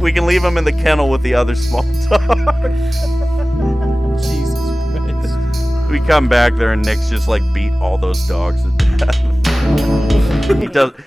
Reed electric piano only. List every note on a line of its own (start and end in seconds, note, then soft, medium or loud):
0.00 3.52 D3 medium
0.00 3.54 A3 medium
0.00 3.56 C#4 medium
0.00 3.57 E4 medium
3.53 8.74 D3 medium
3.53 8.76 A3 medium
3.59 8.77 B3 medium
3.59 8.79 G4 medium
9.61 9.71 D3 medium
9.61 9.74 A3 medium
9.61 9.74 C#4 medium
9.66 9.75 E4 medium
9.72 10.61 D3 medium
9.72 10.61 A3 medium
9.79 10.61 C#4 medium
9.79 10.61 E4 loud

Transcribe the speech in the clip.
We can leave them in the kennel with the other small dog. Jesus Christ. we come back there and Nick's just like beat all those dogs to death. he does.